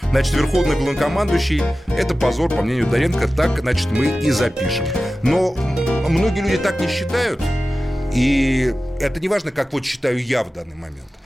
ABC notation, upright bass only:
X:1
M:3/4
L:1/8
Q:"Swing" 1/4=196
K:Fm
V:1 name="Upright bass" clef=bass
F,,,6 | D,,6 | B,,,6 | C,,6 |
F,,6 | B,,,2 A,,,2 B,,,2 | C,,6 | F,,6 |
F,,,6- | F,,,6 |]